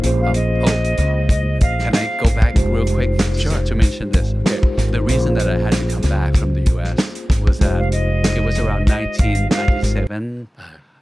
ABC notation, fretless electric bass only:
X:1
M:4/4
L:1/16
Q:"Swing 16ths" 1/4=95
K:Fm
V:1 name="Fretless electric bass" clef=bass
B,,,6 D,,4 B,,,2 z2 A,,, z | F,,,8 z2 A,,,2 z2 A,,,2 | B,,,6 D,,4 B,,,2 z2 A,,, z | F,,,8 z2 A,,,2 z2 A,,,2 |]